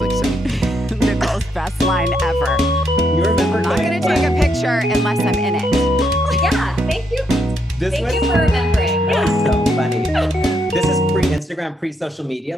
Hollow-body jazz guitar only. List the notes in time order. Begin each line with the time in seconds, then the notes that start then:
Already playing: F#3 B3 D#4
0.62 F#3 B3 D#4
1.01 F#3 B3 D#4
2.98 G#3 B3 E4
3.76 G#3 B3 E4
5.19 F#3 B3 D#4
5.72 F#3 B3 D#4
6.78 F#3 B3 D#4
7.29 F#3 B3 D#4
8.34 E3 G#3 B3 D#4
9.26 E3 G#3 B3 D#4
10.83 D#3 C#4 F#4